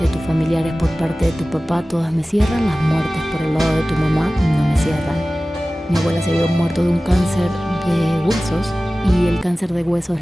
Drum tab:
CC |---x--|x-----|------|------|
RD |------|-xxxxx|xxxxxx|xxxxxx|
HH |xxx---|------|------|------|
SD |------|---o--|---o--|---o--|
BD |o-oo--|o----o|o-----|o----o|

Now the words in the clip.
de tus familiares por parte de tu papá todas me cierran, las muertes por el lado de tu mamá no me cierran. Mi abuela se había muerto de un cáncer de huesos y el cáncer de huesos